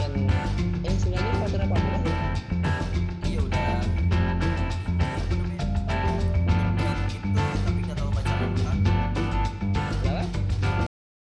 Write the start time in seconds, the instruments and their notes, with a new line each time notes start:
0.00 closed hi-hat, shekere
0.15 fingered electric bass G2, muted clean electric guitar stroke, claves, shekere
0.28 clean electric guitar D3 F3 B3 D4 A4, kick, open hi-hat, high conga, low conga, shekere
0.44 fingered electric bass G1, muted clean electric guitar stroke, snare, closed hi-hat, shekere
0.57 clean electric guitar F3, kick, closed hi-hat, claves, shekere
0.74 muted clean electric guitar stroke, high conga, shekere
0.87 fingered electric bass G1, clean electric guitar G3, muted clean electric guitar stroke, snare, closed hi-hat, high conga, shekere
1.02 muted clean electric guitar stroke, kick, closed hi-hat, shekere
1.15 clean electric guitar F3 B3 D4 A4, reed electric piano B3 F4, closed hi-hat, high conga, claves, shekere
1.32 clean electric guitar F3, reed electric piano A3 B3 G4, kick, snare, shekere
1.46 muted clean electric guitar stroke, closed hi-hat, low conga, shekere
1.61 fingered electric bass G2, muted clean electric guitar stroke, kick, claves, shekere
1.75 fingered electric bass F1, clean electric guitar F3 G3 C4 E4 A4, reed electric piano G3 A3 E4, kick, closed hi-hat, shekere
1.94 shekere
2.05 clean electric guitar E3 G3 C4 E4 A4, snare, closed hi-hat, high conga, claves, shekere
2.21 fingered electric bass F1, clean electric guitar C4 E4 A4, high conga, shekere
2.34 muted clean electric guitar stroke, closed hi-hat, shekere
2.50 fingered electric bass F2, muted clean electric guitar stroke, claves, shekere
2.63 clean electric guitar D3 G3 C4 E4 A4, open hi-hat, high conga, low conga, shekere
2.79 fingered electric bass F1, muted clean electric guitar stroke, snare, closed hi-hat, shekere
2.93 clean electric guitar F3, kick, closed hi-hat, claves, shekere
3.09 muted clean electric guitar stroke, shekere
3.22 fingered electric bass F1, clean electric guitar G3, muted clean electric guitar stroke, closed hi-hat, high conga, shekere
3.38 muted clean electric guitar stroke, kick, closed hi-hat, shekere
3.52 clean electric guitar G3 C4 E4 A4, reed electric piano A3 E4, closed hi-hat, high conga, claves, shekere
3.68 clean electric guitar F3, reed electric piano G3 A3 E4, shekere
3.81 muted clean electric guitar stroke, closed hi-hat, low conga, shekere
3.96 fingered electric bass F2, muted clean electric guitar stroke, kick, claves, shekere
4.11 fingered electric bass F1, clean electric guitar F3 G3 C4 E4 A4, reed electric piano G3 A3 C4, kick, closed hi-hat, shekere
4.28 shekere
4.40 clean electric guitar E3 G3 C4 E4 A4, snare, closed hi-hat, high conga, claves, shekere
4.56 fingered electric bass F1, clean electric guitar C4 E4 A4, closed hi-hat, shekere
4.70 muted clean electric guitar stroke, closed hi-hat, shekere
4.86 fingered electric bass F2, muted clean electric guitar stroke, claves, shekere
4.99 clean electric guitar D3 G3 C4 E4 A4, kick, open hi-hat, high conga, low conga, shekere
5.16 fingered electric bass F1, muted clean electric guitar stroke, snare, closed hi-hat, shekere
5.31 clean electric guitar F3, kick, closed hi-hat, claves, shekere
5.44 muted clean electric guitar stroke, shekere
5.59 fingered electric bass F1, clean electric guitar G3, reed electric piano F5, muted clean electric guitar stroke, closed hi-hat, high conga, shekere
5.75 muted clean electric guitar stroke, kick, closed hi-hat, shekere
5.87 clean electric guitar G3 C4 E4 A4, reed electric piano A3 G4 E5, closed hi-hat, high conga, claves, shekere
6.03 clean electric guitar F3, reed electric piano G3 A3 G4, kick, snare, shekere
6.18 reed electric piano D5, muted clean electric guitar stroke, closed hi-hat, low conga, shekere
6.34 fingered electric bass F2, muted clean electric guitar stroke, kick, claves, shekere
6.46 fingered electric bass G1, clean electric guitar F3 B3 D4 A4, reed electric piano A3 B3 F4, kick, closed hi-hat, shekere
6.50 clean electric guitar F3
6.65 high conga, shekere
6.77 clean electric guitar E3 F3 B3 D4 A4, snare, closed hi-hat, high conga, claves, shekere
6.92 fingered electric bass G1, clean electric guitar B3 D4 A4, snare, shekere
7.07 muted clean electric guitar stroke, closed hi-hat, shekere
7.23 fingered electric bass G2, muted clean electric guitar stroke, claves, shekere
7.37 clean electric guitar D3 F3 B3 D4 A4, open hi-hat, high conga, low conga, shekere
7.53 fingered electric bass G1, muted clean electric guitar stroke, snare, closed hi-hat, shekere
7.67 clean electric guitar F3, kick, closed hi-hat, claves, shekere
7.83 muted clean electric guitar stroke, shekere
7.96 fingered electric bass G1, clean electric guitar G3, muted clean electric guitar stroke, closed hi-hat, high conga, shekere
8.12 muted clean electric guitar stroke, kick, snare, closed hi-hat, shekere
8.25 clean electric guitar F3 B3 D4 A4, reed electric piano B3 F4, closed hi-hat, high conga, claves, shekere
8.41 clean electric guitar F3, reed electric piano A3 B3 G4, shekere
8.56 muted clean electric guitar stroke, snare, closed hi-hat, low conga, shekere
8.71 fingered electric bass G2, muted clean electric guitar stroke, kick, high conga, claves, shekere
8.85 fingered electric bass G1, clean electric guitar F3 B3 D4 A4, reed electric piano A3 B3 F4, kick, closed hi-hat, shekere
9.01 shekere
9.15 clean electric guitar E3 B3 D4 A4, muted clean electric guitar stroke, snare, closed hi-hat, high conga, claves, shekere
9.31 fingered electric bass G1, clean electric guitar B3 D4 A4, closed hi-hat, shekere
9.45 muted clean electric guitar stroke, closed hi-hat, shekere
9.61 fingered electric bass G2, muted clean electric guitar stroke, claves, shekere
9.74 clean electric guitar D3 F3 B3 D4 A4, kick, open hi-hat, high conga, low conga, shekere
9.90 fingered electric bass G1, muted clean electric guitar stroke, snare, closed hi-hat, shekere
10.04 clean electric guitar F3, kick, closed hi-hat, claves, shekere
10.20 muted clean electric guitar stroke, snare, shekere
10.33 fingered electric bass G1, clean electric guitar G3, muted clean electric guitar stroke, closed hi-hat, high conga, shekere
10.49 muted clean electric guitar stroke, kick, snare, closed hi-hat, shekere
10.61 clean electric guitar F3 B3 D4, reed electric piano B3 G4, muted clean electric guitar stroke, snare, closed hi-hat, high conga, claves, shekere
10.78 reed electric piano A3 B3 F4, muted clean electric guitar stroke, kick, snare, shekere